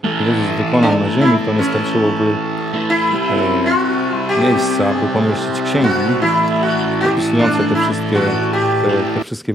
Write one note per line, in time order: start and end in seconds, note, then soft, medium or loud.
0.04 2.72 A2 medium
0.04 2.74 E3 medium
0.04 2.72 A3 medium
0.04 3.09 A4 medium
0.04 9.22 E5 medium
0.04 9.22 A5 medium
0.83 0.93 D4 medium
1.21 1.32 E4 medium
1.59 2.70 C#4 medium
2.73 3.11 A2 medium
2.73 3.12 E3 medium
2.73 3.10 A3 medium
2.90 3.66 E4 medium
3.11 5.79 C3 medium
3.11 5.82 G3 medium
3.11 6.18 G3 medium
3.11 5.80 C4 loud
3.11 6.18 C5 medium
3.66 4.16 F#4 medium
4.16 4.29 E4 medium
4.29 4.85 G4 loud
4.85 5.00 G#4 loud
5.00 5.17 G4 loud
5.17 5.32 G#4 loud
5.32 5.83 G4 loud
5.82 6.19 C3 medium
5.82 6.21 G3 medium
5.82 6.18 C4 medium
5.82 6.21 F#4 loud
6.20 8.87 A2 medium
6.20 8.90 E3 medium
6.20 8.88 A3 medium
6.20 6.61 E4 medium
6.20 9.22 A4 medium
6.20 9.22 D5 medium
6.63 7.00 F#4 medium
7.01 7.11 G4 loud
7.39 7.75 D4 medium
7.75 7.85 E4 medium
8.15 8.53 F#4 medium
8.53 9.06 G4 medium
8.89 9.22 A2 medium
8.89 9.22 E3 medium
8.89 9.22 A3 medium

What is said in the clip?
Jezus wykonał na ziemi, to nie starczyłoby e, miejsca, by pomieścić księgi opisujące te wszystkie, te, te wszystkie